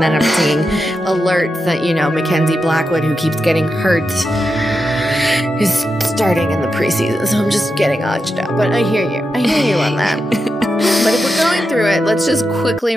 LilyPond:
<<
  \new Staff \with { instrumentName = "Pipe organ" } { \time 4/4 \key b \dorian \tempo 4 = 57 << { cis''2 dis''2 | e''2 cis''4. r8 | gis'4 fis'4 d''4 b'4 | } \\ { fis'2 fis'2 | d'2 cis'2 | d'2 e'2 | } >> }
  \new Staff \with { instrumentName = "Pipe organ" } { \clef bass \time 4/4 \key b \dorian a8 gis16 fis16 e4 dis8 cis16 b,16 a,8 gis,16 fis,16 | gis,16 a,16 b,16 cis16 b,8 a,16 gis,16 fis,16 gis,16 a,16 b,16 cis16 d16 e16 fis16 | b,8 cis8 d8 a8 gis8 fis8 e8 gis,8 | }
>>